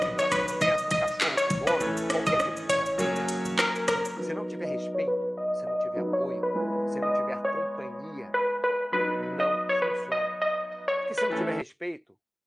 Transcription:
Already playing: A#1 D#3 F#3 B3 F#4 B4
0.02 cross-stick, shaker
0.19 C#5, shaker
0.32 B1 B4, cross-stick, closed hi-hat, shaker
0.48 shaker
0.61 D#5, kick, shaker
0.78 shaker
0.91 D#5, kick, closed hi-hat, shaker
1.08 shaker
1.21 clap, shaker
1.37 C#5, shaker
1.50 B1, kick, closed hi-hat, shaker
1.67 B4, cross-stick, shaker
1.79 A1 E3 A3 C#4 A4 C#5, shaker
1.97 shaker
2.10 cross-stick, closed hi-hat, shaker
2.27 G#1 D#5, kick, shaker
2.40 cross-stick, shaker
2.57 shaker
2.69 A1 C#5, closed hi-hat, shaker
2.86 shaker
2.98 F#1 F#3 A#3 C#4 G#4 C#5, shaker
3.16 shaker
3.29 closed hi-hat, shaker
3.45 E1, shaker
3.59 A#4, cross-stick, clap, shaker
3.76 shaker
3.88 F#1 A#4, cross-stick, closed hi-hat, shaker
4.05 shaker
4.17 F#3 B3 D#4 B4
4.65 D#5
4.95 C#5
5.08 B4
5.37 D#5
5.67 D#5
5.96 F#3 B3 D#4 B4
6.13 C#5
6.43 B4
6.54 G#3 B3 E4 B4
7.02 D#5
7.45 C#5
8.34 B4
8.64 B4
8.92 F#3 B3 D#4 B4
9.40 D#5
9.69 C#5
9.82 B4
10.12 D#5
10.42 D#5
10.88 C#5
11.18 B4
11.30 E3 A3 C#4 A4

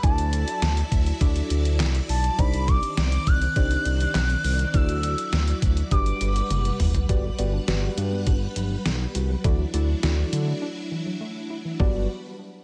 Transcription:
0.03 D2 F#3 D4 E4 F#4 A4 D5 A5, kick, closed hi-hat
0.18 closed hi-hat
0.33 closed hi-hat
0.48 closed hi-hat
0.62 D2, snare, closed hi-hat
0.77 closed hi-hat
0.92 D2, kick, closed hi-hat
1.06 closed hi-hat
1.21 D2 D4 E4 F#4 A4 D5, kick, closed hi-hat
1.36 closed hi-hat
1.50 D2, closed hi-hat
1.65 closed hi-hat
1.80 C2, snare, clap, closed hi-hat
1.95 closed hi-hat
2.09 B1 A5, open hi-hat
2.24 closed hi-hat
2.38 C2 D#3 C4 D4 D#4 G4 C5 D5 B5, kick, closed hi-hat
2.54 closed hi-hat
2.68 D6, kick, closed hi-hat
2.83 closed hi-hat
2.97 C2 D6, snare, closed hi-hat
3.12 closed hi-hat
3.27 C2 F#6, kick, closed hi-hat
3.42 closed hi-hat
3.56 C2 D4 D#4 G4 C5 D5, kick, closed hi-hat
3.71 closed hi-hat
3.85 C2, closed hi-hat
4.00 closed hi-hat
4.15 B1, snare, clap, closed hi-hat
4.30 closed hi-hat
4.44 C2, open hi-hat
4.59 closed hi-hat
4.74 D2 F#3 D4 E4 F#4 A4 D5 E6, kick, closed hi-hat
4.89 closed hi-hat
5.03 closed hi-hat
5.18 closed hi-hat
5.33 D2, snare, closed hi-hat
5.48 closed hi-hat
5.62 D2, kick, closed hi-hat
5.77 closed hi-hat
5.91 G1 G3 D4 F#4 G4 B4 D5 F#5 D6, kick, closed hi-hat
6.06 closed hi-hat
6.21 G1, closed hi-hat
6.36 closed hi-hat
6.50 F#1, closed hi-hat, high tom
6.65 closed hi-hat
6.80 F#1, mid tom, open hi-hat
6.94 closed hi-hat, floor tom
7.09 G1 F#3 G3 F#4 G4 B4 D5 F#5, kick, closed hi-hat
7.24 G3
7.38 G1 B3 F#4 G4 B4 D5, closed hi-hat
7.53 D4
7.68 G1 F#4 G4 B4 D5, snare, closed hi-hat
7.83 F#3
7.97 G2 G3, closed hi-hat
8.12 B3
8.27 G1 D4, kick, closed hi-hat
8.56 G1 F#3, closed hi-hat
8.71 G3
8.85 B1 B3, snare, closed hi-hat
9.15 C2 F#4, closed hi-hat
9.30 F#3
9.44 D2 E3 F#3 D4 E4 F#4 A4 D5, kick, closed hi-hat
9.59 F#3
9.74 D2 A3 E4 F#4 A4 D5, closed hi-hat
9.89 D4
10.03 D2 E4 F#4 A4 D5, snare, closed hi-hat
10.18 E3
10.33 D3 F#3, closed hi-hat
10.47 A3
10.62 D4
10.91 E3
11.06 F#3
11.21 A3
11.50 E4
11.65 E3
11.80 G1 F#3 G3 B3 D4 F#4 G4 B4 D5, kick

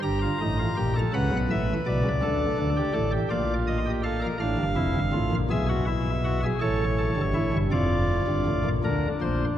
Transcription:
0.02 G1 G2 G4 A#5
0.22 F4
0.41 A1 A2 D#4
0.59 F4
0.77 A#1 A#2 G4
0.95 A4
1.13 C#2 C#3 B4 F#5
1.32 B1 B2
1.50 A1 A2 E5
1.86 B1 B2 D5
2.04 C#2 C#3
2.22 D2 D3 A4
2.58 D2 D3
2.77 G4
2.94 A1 A2 A4
3.12 G4
3.30 A#1 A#2 F4 D5
3.67 D#5
3.86 G4
4.03 A4 F5
4.22 A#4
4.40 A1 A2 D4 F5
4.58 G1 G2
4.76 F1 F2 E4
4.95 G1 G2
5.13 A1 A2 F4
5.32 A#1 A#2
5.50 B1 B2 G#4 E5
5.69 F#4
5.87 E4
6.24 F#4
6.43 G#4
6.61 A1 A2 A4 C#5
6.98 A4
7.16 G1 G2
7.34 A1 A2 E4
7.53 G1 G2
7.72 F1 F2 F4 D5
8.28 G1 G2
8.47 A1 A2
8.65 A#1 A#2
8.84 D2 D3 D4 A#4
9.21 A#1 A#2 C5

